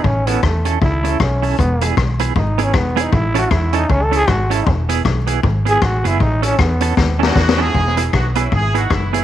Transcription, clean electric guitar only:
X:1
M:4/4
L:1/8
Q:"Swing" 1/4=156
K:E
V:1 name="Clean electric guitar"
z [CEA] z [CEA] z [CEA] z [CEA] | z [B,EG] z [B,EG] z [B,EG] z [B,EG] | z [CEA] z [CEA] z [CEA] z [CEA] | z [B,EG] z [B,EG] z [B,EG] z [B,EG] |
z [CEA] z [CEA] z [CEA] z [CEA] | z [B,EG] z [B,EG] z [B,EG] z [B,EG] |]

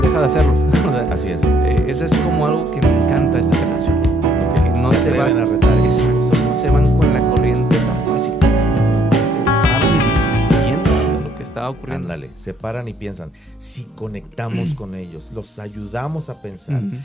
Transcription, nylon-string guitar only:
X:1
M:4/4
L:1/8
Q:1/4=86
K:D
V:1 name="Nylon-string guitar"
[D,A,B,F]2 [D,A,B,F]2 [A,B,F]2 [D,A,B,F] [A,B,F] | [E,,B,,E,G,DE]2 [E,G,DE] [E,G,DE] [E,,B,,E,G,DE]2 [E,G,DE] [E,G,DE] | [B,,F,A,DF]2 [F,A,DF] [A,DF] [B,,F,A,DF]2 [F,A,DF] [A,DF] | [A,,E,G,CG]2 [E,G,CG] [G,CG] [A,,E,G,CG]2 [E,G,CG] [D,A,B,F] |
z8 |]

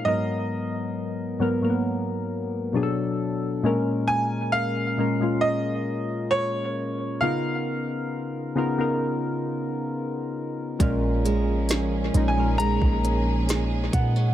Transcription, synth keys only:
X:1
M:4/4
L:1/16
Q:1/4=67
K:A#phr
V:1 name="Synth keys"
[G,,F,B,A]4 z2 [G,,F,B,A] [G,,F,A,B,A]4- [G,,F,A,B,A] [B,,F,=DG=A]3 z | [A,,G,CA]4 z2 [A,,G,CA] [A,,G,CE]6 z3 | [C,B,DEA]4 z2 [C,B,DEA] [C,B,DEA]6 z3 | [A,,G,CA]4 z2 [A,,G,CD] [A,,G,CA]6 z3 |]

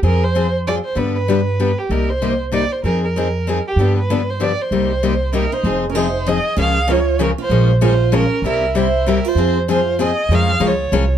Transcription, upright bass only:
X:1
M:3/4
L:1/8
Q:"Swing" 1/4=193
K:Cm
V:1 name="Upright bass" clef=bass
F,,6 | G,,6 | C,,6 | F,,6 |
G,,6 | C,,6 | [K:Fm] F,,,6 | D,,6 |
B,,,6 | C,,6 | F,,6 | F,,2 D,,2 C,,2 |]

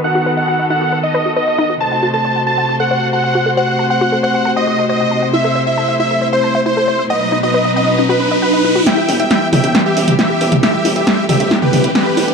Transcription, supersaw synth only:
X:1
M:4/4
L:1/16
Q:1/4=136
K:Em
V:1 name="Supersaw synth"
f3 f3 f3 ^d3 d3 z | a3 a3 a3 f3 f3 z | f3 f3 f3 ^d3 d3 z | e3 e3 e3 c3 c3 z |
^d3 d3 d3 B3 B3 z | [eg]3 [eg]3 [eg]3 [Ge]3 [Ge]3 z | [Ge]3 [Ge]3 [Ge]3 [GB]3 [GB]3 z |]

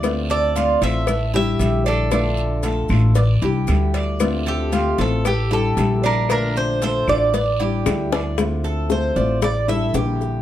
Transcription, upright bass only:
X:1
M:4/4
L:1/8
Q:1/4=115
K:Dm
V:1 name="Upright bass" clef=bass
D,,3 A,,,3 B,,,2- | B,,,3 A,,,2 C,, D,,2- | D,,3 A,,,3 B,,,2- | B,,,3 A,,,3 D,,2- |
D,,3 A,,,3 B,,,2 |]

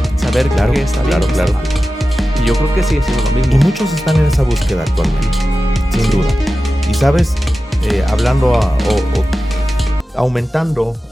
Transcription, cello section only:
X:1
M:4/4
L:1/8
Q:"Swing 16ths" 1/4=168
K:Abdor
V:1 name="Cello section"
[E,B,E]8 | [A,B]8- | [A,B]8 | [G,DA]8- |
[G,DA]8 | [D,A,E]8- | [D,A,E]8 |]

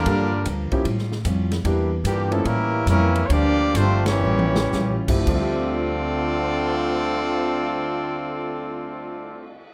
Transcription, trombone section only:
X:1
M:4/4
L:1/8
Q:"Swing" 1/4=124
K:Dm
V:1 name="Trombone section" clef=bass
[D,F,B,]2 z6 | z2 [B,,D,G,] A, [E,G,B,]2 [E,G,B,]2 | [F,B,D]2 C [E,G,^C]4 z | [D,A,CF]8- |
[D,A,CF]8 |]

